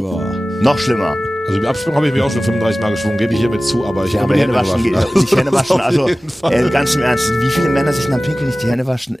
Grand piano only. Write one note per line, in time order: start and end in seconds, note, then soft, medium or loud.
0.11 2.22 F#2 soft
0.11 2.23 A3 soft
0.11 2.23 C#4 soft
0.11 2.23 F#4 soft
2.26 3.30 F#2 soft
2.26 3.30 A3 soft
2.26 3.30 C#4 soft
2.26 3.30 F#4 soft
3.33 6.44 C#2 soft
3.33 6.43 G#3 soft
3.33 6.44 C#4 soft
3.33 6.43 F4 soft
6.47 7.52 D2 soft
6.47 7.52 F#3 soft
6.47 7.52 B3 soft
6.47 7.52 F#4 soft
7.55 8.66 C#2 soft
7.55 8.66 F#3 soft
7.55 8.66 C#4 soft
7.55 8.66 F#4 soft
8.69 8.74 C#2 soft
8.69 8.74 B3 soft
8.69 8.74 C#4 soft
8.69 8.74 F4 soft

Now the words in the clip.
Boah. Noch schlimmer. Also die Absprung habe ich mir auch schon 35 Mal geschwungen, gebe ich hiermit zu, aber ich Ja, habe aber mir Hände waschen, geht, gewaschen. nicht Hände Das waschen, also äh, ganz im Ernst, wie viele Männer sich nach dem Pinkeln nicht die Hände waschen,